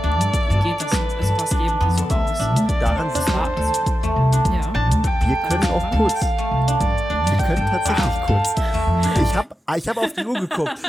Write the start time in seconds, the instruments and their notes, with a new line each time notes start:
Already playing: guzheng A3 A4, kamancheh D5
0.04 upright bass D2, guzheng D4
0.21 upright bass G2, closed hi-hat, cabasa
0.34 kick, closed hi-hat, cabasa
0.50 upright bass G2, guzheng A4, cabasa
0.80 guzheng D4, closed hi-hat, cabasa
0.92 kamancheh B4, kick, snare, closed hi-hat, cabasa
1.10 cabasa
1.21 upright bass G2, guzheng A4
1.39 closed hi-hat, cabasa
1.51 guzheng D4, kick, closed hi-hat, cabasa
1.68 guzheng D4, cabasa
1.80 upright bass F2, guzheng B3
1.97 guzheng A4, closed hi-hat, cabasa
2.10 upright bass D2, kamancheh E5, kick, closed hi-hat, cabasa
2.27 cabasa
2.39 upright bass A1, guzheng D4, tabla tin
2.56 upright bass D2, closed hi-hat, tabla na, cabasa
2.69 kamancheh D5, kick, closed hi-hat, cabasa
2.85 upright bass D2, guzheng A4, cabasa
2.98 kamancheh C5
3.15 guzheng D4, closed hi-hat, tabla na, tabla tin, tabla ge, cabasa
3.28 kick, snare, closed hi-hat, cabasa
3.44 tabla tin, cabasa
3.57 upright bass D2, guzheng A4
3.74 closed hi-hat, cabasa
3.86 kick, closed hi-hat, cabasa
4.03 guzheng A3, tabla ge, cabasa
4.16 upright bass C2
4.33 guzheng D4, closed hi-hat, cabasa
4.45 upright bass D2, kick, closed hi-hat, cabasa
4.62 cabasa
4.75 upright bass A1, guzheng D4, kamancheh A5, tabla tin
4.91 upright bass D2, closed hi-hat, tabla na, tabla ge, cabasa
5.04 kamancheh G5, kick, closed hi-hat, cabasa
5.21 upright bass D2, guzheng A4, cabasa
5.50 guzheng D4, closed hi-hat, tabla na, tabla tin, tabla ge, cabasa
5.63 kamancheh F5, kick, snare, closed hi-hat, cabasa
5.80 cabasa
5.92 upright bass D2, guzheng A4, tabla na
6.09 closed hi-hat, cabasa
6.16 kamancheh G5
6.22 kamancheh F5, kick, closed hi-hat, cabasa
6.38 guzheng A3, cabasa
6.51 upright bass C2
6.68 guzheng D4, closed hi-hat, tabla tin, cabasa
6.80 upright bass G2, kamancheh D5, kick, closed hi-hat, cabasa
6.98 cabasa
7.10 upright bass D2, guzheng D4, tabla tin
7.27 upright bass G2, closed hi-hat, tabla na, cabasa
7.39 kamancheh G5, kick, closed hi-hat, cabasa
7.56 upright bass G2, guzheng A4, cabasa
7.85 guzheng D4, closed hi-hat, tabla na, tabla tin, tabla ge, cabasa
7.98 kamancheh F5, kick, snare, closed hi-hat, cabasa
8.15 tabla tin, cabasa
8.28 upright bass G2, guzheng A4
8.45 closed hi-hat, cabasa
8.57 kamancheh E5, kick, closed hi-hat, cabasa
8.74 guzheng A3, tabla ge, cabasa
8.87 upright bass F2
9.03 guzheng D4, closed hi-hat, cabasa
9.15 upright bass G2, kamancheh D5, kick, closed hi-hat, cabasa
9.32 tabla na, cabasa